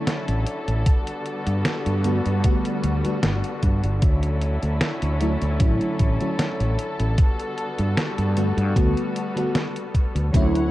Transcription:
Already playing: D3 F#3 C#4 E4 A4
0.07 snare, closed hi-hat
0.28 A1, closed hi-hat
0.47 closed hi-hat
0.68 A1, closed hi-hat
0.86 G3 B3 F#4, kick, closed hi-hat
1.07 closed hi-hat
1.26 closed hi-hat
1.47 G2, closed hi-hat
1.65 snare, closed hi-hat
1.86 G2, closed hi-hat
2.04 D3 G3 A3 B3 F#4, closed hi-hat
2.25 G2, closed hi-hat
2.44 D3 G3 A3 B3 F#4, kick, closed hi-hat
2.65 closed hi-hat
2.83 D2, closed hi-hat
3.04 D3 G3 A3 B3 F#4, closed hi-hat
3.23 G1, snare, closed hi-hat
3.44 closed hi-hat
3.63 G2, kick, closed hi-hat
3.84 G1, closed hi-hat
4.02 D2 F#3 C#4 E4 A4, kick, closed hi-hat
4.23 closed hi-hat
4.41 closed hi-hat
4.62 D2, closed hi-hat
4.81 snare, closed hi-hat
5.02 D2, closed hi-hat
5.20 D3 F#3 A3 C#4 E4, closed hi-hat
5.42 D2, closed hi-hat
5.59 A1 D3 F#3 A3 C#4 E4, kick, closed hi-hat
5.81 closed hi-hat
5.99 A1, kick, closed hi-hat
6.19 D3 F#3 A3 C#4 E4, closed hi-hat
6.39 snare, closed hi-hat
6.60 A1, closed hi-hat
6.79 closed hi-hat
7.00 A1, closed hi-hat
7.18 G3 B3 F#4, kick, closed hi-hat
7.40 closed hi-hat
7.58 closed hi-hat
7.79 G2, closed hi-hat
7.97 snare, closed hi-hat
8.18 G2, closed hi-hat
8.36 D3 G3 A3 B3 F#4, closed hi-hat
8.57 G2, closed hi-hat
8.76 D2 D3 G3 A3 B3 F#4, kick, closed hi-hat
8.97 closed hi-hat
9.16 closed hi-hat
9.36 D3 G3 A3 B3 F#4, closed hi-hat
9.55 snare, closed hi-hat
9.76 closed hi-hat
9.95 kick, closed hi-hat
10.15 D2, closed hi-hat
10.33 D2 D3 F#3 A3 C#4 E4 C#5 F#5, kick, closed hi-hat, cabasa
10.55 closed hi-hat

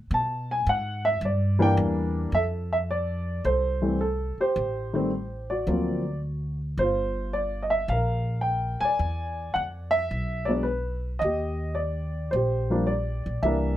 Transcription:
0.11 B2 A5
0.51 G#5
0.67 G#2 F#5
1.05 E5
1.21 G2
1.25 D5
1.59 E3 G3 A#3 D4 G5
1.77 E2
2.32 F2 A4 E5
2.73 E5
2.91 D5
3.44 C2 A4 C5
3.82 E3 G3 A3 C4
4.01 A4
4.38 G4 C5, muted upright bass stroke
4.56 A1
4.93 D#3 G3 A3 C4
5.50 F#4 D5
5.67 D2 F3 F#3 A#3 C4
6.78 G1 F4 C5
7.33 D5
7.63 D#5
7.70 E5
7.88 A#1 A#4 F5
8.41 G5
8.81 G#5, muted upright bass stroke
8.85 D5
8.99 E2
9.54 F2 F#5
9.91 E5
10.11 B1
10.45 F#3 G#3 B3 D5
10.49 D4
10.63 B4
11.19 D#2 D#5
11.24 G4
11.75 D5
12.31 A#1 C5
12.36 G4
12.70 F3 G3 A#3 D4
12.87 D5
13.26 A#1
13.43 C2 E3 G3 A#3 D4 A#4 E5

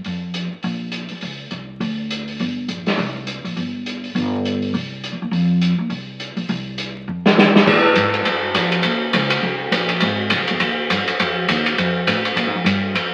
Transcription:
0.04 F2, open hi-hat
0.34 closed hi-hat
0.52 muted upright bass stroke
0.63 A#1, open hi-hat
0.92 closed hi-hat
1.09 muted upright bass stroke, open hi-hat
1.21 C#2, open hi-hat
1.51 C2, closed hi-hat
1.80 D2, open hi-hat
2.10 closed hi-hat
2.28 open hi-hat
2.40 G1, open hi-hat
2.68 A#1, closed hi-hat
2.86 snare, open hi-hat
2.98 C2, open hi-hat
3.27 closed hi-hat
3.44 A#1, open hi-hat
3.56 G1, open hi-hat
3.86 closed hi-hat
4.04 open hi-hat
4.15 G1, open hi-hat
4.45 closed hi-hat
4.62 open hi-hat
4.74 C2, open hi-hat
5.04 closed hi-hat
5.12 E2
5.22 D#2
5.31 F2, open hi-hat
5.62 closed hi-hat
5.78 D#2
5.90 C2, open hi-hat
6.20 closed hi-hat
6.37 A#1, open hi-hat
6.49 C2, open hi-hat
6.78 closed hi-hat
7.08 F2
7.26 snare
7.38 snare
7.54 muted upright bass stroke, snare
7.67 A#2, kick, crash
7.96 G#2, hi-hat pedal, ride
8.14 ride
8.25 G2, ride
8.54 F2, hi-hat pedal, ride
8.72 ride
8.83 D#2, ride
9.13 C#2, hi-hat pedal, ride
9.30 ride
9.43 C2
9.71 A#1, hi-hat pedal, ride
9.89 ride
10.00 G#1, ride
10.30 C2, hi-hat pedal, ride
10.40 G#1
10.48 G1, ride
10.60 D#2, ride
10.90 G2, hi-hat pedal, ride
11.08 muted upright bass stroke, ride
11.20 F2, ride
11.48 D#2, hi-hat pedal, ride
11.66 ride
11.78 F2, ride
12.07 A2, hi-hat pedal, ride
12.25 ride
12.36 A#2, ride
12.47 G#2
12.55 F2
12.64 G2, hi-hat pedal, ride
12.94 F2, ride

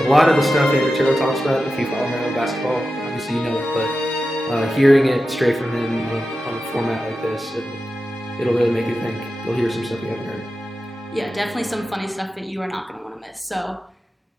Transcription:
0.05 D#3 C4 C5 C6
0.30 G#3
0.56 C4
0.81 G#3
1.06 C4 A#4 A#5
1.32 G#3 G4 G5
1.58 D#3 C4 G#4 G#5
1.85 G#3
2.13 C4
2.41 G#3 G4 G5
2.68 C4 G#4 G#5
2.98 G#3
3.28 D#3 D#4 A#4 A#5
3.61 C#4
3.91 D#4
4.22 C#4
4.56 D#4 G#4 G#5
4.88 C#4 F4 F5
5.22 D#3 D#4 G4 G5
5.59 C#4
5.95 D#4
6.32 C#4
6.71 D#4
7.10 C#4
7.47 G#2 C4 G#4 G#5

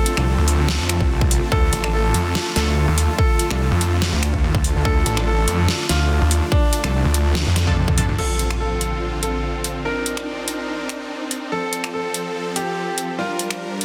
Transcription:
Already playing: D3 A3 C4 F4 A4 A5
0.06 closed hi-hat
0.17 C2 F3 D4 A4, finger snap
0.38 D2
0.48 open hi-hat
0.59 D2
0.69 snare
0.80 F2
0.89 finger snap, closed hi-hat
1.00 C2, kick
1.21 kick
1.31 open hi-hat
1.52 D2 F4 A4, kick
1.73 A1, closed hi-hat
1.84 F3 D4 A4, finger snap
1.94 A4
2.14 F2, closed hi-hat
2.35 snare
2.56 D2 A4, snare, closed hi-hat
2.88 D#2
2.98 open hi-hat
3.18 A4, kick
3.39 closed hi-hat
3.50 C2 F3 D4 A4, finger snap
3.71 F2
3.81 closed hi-hat
4.02 snare
4.13 D2
4.23 finger snap, closed hi-hat
4.34 kick
4.44 D#2
4.55 D2, kick
4.64 open hi-hat
4.75 D2
4.85 D2 D4 A4, kick
5.06 A1, closed hi-hat
5.17 F3 D4 A4, finger snap
5.27 A4
5.48 F2, closed hi-hat
5.68 snare
5.89 D2 F4, snare, closed hi-hat
6.21 D#2
6.31 open hi-hat
6.52 D4, kick
6.73 closed hi-hat
6.84 C2 F3 D4 A4, finger snap, closed hi-hat
7.05 D2
7.14 closed hi-hat
7.35 snare, high tom
7.46 F2, high tom
7.56 finger snap, snare, closed hi-hat
7.67 F3 D4 A4, kick, mid tom
7.77 mid tom
7.88 kick, mid tom
7.98 F3 D4 A4, mid tom, open hi-hat
8.09 D2, mid tom
8.18 D3 C4 F4 A4, crash, impact
8.29 D5
8.39 closed hi-hat
8.51 finger snap, closed hi-hat
8.60 A4
8.81 closed hi-hat
8.94 C6
9.23 A4, closed hi-hat
9.64 closed hi-hat
9.85 D4 D#4 A#4
10.06 closed hi-hat
10.17 finger snap, closed hi-hat
10.48 closed hi-hat
10.89 finger snap, closed hi-hat
11.31 closed hi-hat
11.52 F3 F4 A4
11.73 closed hi-hat
11.84 finger snap, closed hi-hat
11.94 A4 A5
12.07 C5
12.14 closed hi-hat
12.56 G4, closed hi-hat
12.98 closed hi-hat
13.19 G3 D4 F4 G4 A#4
13.39 closed hi-hat
13.50 finger snap, closed hi-hat
13.81 closed hi-hat

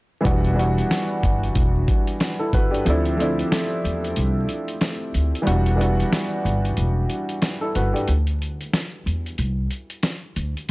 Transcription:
0.20 E3 G3 B3 D4
0.25 E1 F#4, kick, closed hi-hat
0.45 closed hi-hat
0.54 E3 G3 B3 D4
0.59 F#4, closed hi-hat
0.78 closed hi-hat
0.91 snare, closed hi-hat
1.23 G1, kick, closed hi-hat
1.44 closed hi-hat
1.55 E1, kick, closed hi-hat
1.88 kick, closed hi-hat
2.07 closed hi-hat
2.20 snare, closed hi-hat
2.39 E4 A4
2.53 G1 F#4 B4, kick, closed hi-hat
2.71 D4 G4, closed hi-hat
2.85 D2 F3 A3 C4 D4, closed hi-hat
2.90 E4
3.05 closed hi-hat
3.17 F3 A3 C4 D4, closed hi-hat
3.22 E4
3.39 closed hi-hat
3.52 snare, closed hi-hat
3.84 E2, closed hi-hat
4.04 closed hi-hat
4.16 C2, closed hi-hat
4.49 closed hi-hat
4.68 closed hi-hat
4.81 snare, closed hi-hat
5.14 D2, closed hi-hat
5.35 closed hi-hat
5.42 E3 G3 B3 D4
5.47 E1 F#4, closed hi-hat
5.66 closed hi-hat
5.76 E3 G3 B3 D4
5.81 F#4, closed hi-hat
6.00 closed hi-hat
6.12 snare, closed hi-hat
6.45 G1, closed hi-hat
6.65 closed hi-hat
6.77 E1, closed hi-hat
7.10 closed hi-hat
7.29 closed hi-hat
7.42 snare, closed hi-hat
7.61 E4 A4
7.75 G1 F#4 B4, closed hi-hat
7.93 D4 G4, closed hi-hat
8.08 D2, closed hi-hat
8.27 closed hi-hat
8.42 closed hi-hat
8.61 closed hi-hat
8.73 snare, closed hi-hat
9.06 E2, closed hi-hat
9.26 closed hi-hat
9.38 C2, closed hi-hat
9.71 closed hi-hat
9.90 closed hi-hat
10.03 snare, closed hi-hat
10.36 D2, closed hi-hat
10.57 closed hi-hat

